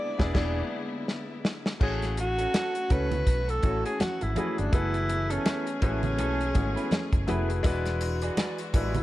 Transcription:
Already playing: D3 G#3 B3 D4 E4 G#4 D5
0.18 E1 B3 D4 E4 G#4 B4 D5, kick, snare
0.33 E1 B3 D4 E4 G#4 B4 D5, kick, snare, crash
1.08 snare
1.45 snare
1.66 snare
1.80 A1 E3 A3 C#4 E4 F#4 G#4 A4 C#5, kick, crash
2.02 snare, closed hi-hat
2.17 F#4, muted clean electric guitar stroke, closed hi-hat, muted conga
2.38 C#4 F#4 A4, closed hi-hat
2.54 C#4 F#4 A4, snare, closed hi-hat, high conga
2.75 muted clean electric guitar stroke, closed hi-hat
2.89 C#2 A3 C#4 E4 F#4 A4 B4 C#5, kick, closed hi-hat, muted conga
3.11 muted clean electric guitar stroke, closed hi-hat, low conga
3.27 B1, muted clean electric guitar stroke, kick, closed hi-hat, muted conga
3.48 A4, muted clean electric guitar stroke, closed hi-hat
3.63 A1 A3 C#4 E4 F#4 A4 C#5, kick, closed hi-hat, muted conga
3.85 G#4, muted clean electric guitar stroke, closed hi-hat
4.00 F#4, muted fingered electric bass stroke, snare, closed hi-hat, high conga
4.21 G#1 E4, muted clean electric guitar stroke, closed hi-hat
4.35 A3 C#4 E4 F#4 G#4 B4, closed hi-hat, high conga
4.57 G1 D4, muted clean electric guitar stroke, closed hi-hat
4.72 F#1 A3 B3 E4 F#4 G#4 A4 B4, kick, closed hi-hat
4.94 closed hi-hat
5.09 muted clean electric guitar stroke, closed hi-hat, muted conga
5.30 B3 C#4 E4 A4, closed hi-hat
5.45 B3 E4 A4, snare, closed hi-hat, high conga
5.67 muted clean electric guitar stroke, closed hi-hat
5.81 A1 G#3 B3 C#4 E4 F#4 G#4 A4 B4, kick, closed hi-hat, muted conga
5.88 A3
6.03 muted clean electric guitar stroke, closed hi-hat, low conga
6.18 B1 B3 E4 A4, closed hi-hat, muted conga
6.41 closed hi-hat
6.54 G#1 G#3 E4 F#4 G#4 C#5, muted clean electric guitar stroke, kick, closed hi-hat, muted conga, low conga
6.61 A3
6.76 B3 E4 B4, closed hi-hat
6.91 snare, closed hi-hat, high conga
7.13 F#1, muted clean electric guitar stroke, kick, closed hi-hat
7.27 F1 A3 B3 E4 F#4 G#4 B4, closed hi-hat, high conga
7.50 muted clean electric guitar stroke, closed hi-hat
7.63 E1 G#3 D4 E4 F#4 G#4 B4 D5, kick, closed hi-hat, muted triangle
7.85 snare, closed hi-hat, muted triangle
8.01 muted clean electric guitar stroke, closed hi-hat, triangle
8.22 F#4 G#4 D5, closed hi-hat, muted triangle
8.37 F#4 G#4 D5, snare, closed hi-hat, high conga, muted triangle
8.58 muted clean electric guitar stroke, closed hi-hat, muted triangle
8.73 A1 G3 D4 E4 F#4 G#4 B4 D5, kick, closed hi-hat, muted conga, triangle
8.79 G#3
8.94 muted clean electric guitar stroke, closed hi-hat, low conga, muted triangle

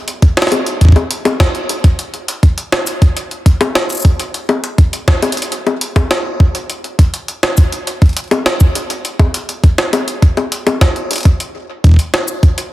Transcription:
0.08 closed hi-hat
0.22 kick, closed hi-hat
0.37 snare, closed hi-hat
0.42 snare
0.47 snare
0.52 closed hi-hat, high bongo
0.66 closed hi-hat
0.81 kick, closed hi-hat
0.85 kick
0.89 kick
0.92 kick, closed hi-hat, high bongo
1.11 closed hi-hat
1.25 closed hi-hat, high bongo
1.40 kick, snare, closed hi-hat
1.55 closed hi-hat
1.69 closed hi-hat
1.84 kick, closed hi-hat
1.99 closed hi-hat
2.14 closed hi-hat
2.28 closed hi-hat
2.43 kick, closed hi-hat
2.58 closed hi-hat
2.72 snare, closed hi-hat
2.87 closed hi-hat, shaker
3.02 kick, closed hi-hat
3.17 closed hi-hat
3.31 closed hi-hat
3.46 kick, closed hi-hat
3.61 closed hi-hat, high bongo
3.75 snare, closed hi-hat
3.90 closed hi-hat, shaker
3.93 shaker
3.95 shaker
3.97 shaker
4.00 shaker
4.02 kick, closed hi-hat, shaker
4.20 closed hi-hat
4.34 closed hi-hat
4.49 closed hi-hat, high bongo
4.64 closed hi-hat
4.78 kick, closed hi-hat
4.93 closed hi-hat
5.08 kick, snare, closed hi-hat
5.22 closed hi-hat, high bongo
5.32 closed hi-hat
5.37 closed hi-hat
5.42 closed hi-hat
5.52 closed hi-hat
5.67 closed hi-hat, high bongo
5.81 closed hi-hat
5.96 kick, closed hi-hat, high bongo
6.11 snare, closed hi-hat
6.40 kick
6.55 closed hi-hat
6.70 closed hi-hat
6.84 closed hi-hat
6.99 kick, closed hi-hat
7.14 closed hi-hat
7.28 closed hi-hat
7.43 snare, closed hi-hat
7.58 kick, closed hi-hat, shaker
7.72 closed hi-hat
7.87 closed hi-hat
8.02 kick, closed hi-hat
8.06 closed hi-hat
8.09 closed hi-hat
8.13 closed hi-hat
8.17 closed hi-hat
8.20 closed hi-hat
8.24 closed hi-hat
8.28 closed hi-hat
8.31 closed hi-hat, high bongo
8.46 snare, closed hi-hat
8.61 kick, closed hi-hat, shaker
8.75 closed hi-hat
8.90 closed hi-hat
9.05 closed hi-hat
9.19 kick, closed hi-hat, high bongo
9.34 closed hi-hat
9.49 closed hi-hat
9.64 kick, closed hi-hat
9.78 snare
9.93 closed hi-hat, high bongo
10.08 closed hi-hat
10.22 kick, closed hi-hat
10.37 closed hi-hat, high bongo
10.52 closed hi-hat
10.67 closed hi-hat, high bongo
10.81 kick, snare, closed hi-hat
10.96 closed hi-hat
11.11 closed hi-hat
11.13 closed hi-hat
11.16 closed hi-hat
11.18 closed hi-hat
11.21 closed hi-hat
11.23 kick, closed hi-hat
11.25 closed hi-hat
11.40 closed hi-hat
11.84 kick, closed hi-hat
11.87 kick
11.89 kick
11.91 kick
11.94 kick
11.96 kick, closed hi-hat
12.14 snare, closed hi-hat
12.28 shaker
12.43 kick, closed hi-hat
12.58 closed hi-hat

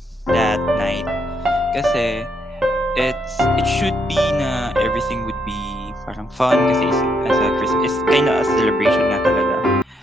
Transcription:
0.26 F2 C3 C4 F4 A4 C5
0.68 D5
1.07 E5
1.45 F5
1.84 D5
2.62 C5
3.00 E5
3.39 C2 G2 C4 F4 G4 F5
4.17 D5
4.76 C5
6.51 C3 C4 F4 A4 D5
6.90 C4 F4 G4
7.29 C4 F4 A4 C5
7.69 C4 F4 A4
8.07 C4 F4 G4 A4
8.47 C4 F4 A4
8.85 C4 F4 A4 D5
9.25 C4 F4 A4 C5
9.63 G2 C4 F4 G4

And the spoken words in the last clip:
that night. Kasi, it's it should be na everything would be parang fun kasi it's, as a Chris it's kind of a celebration nga talaga.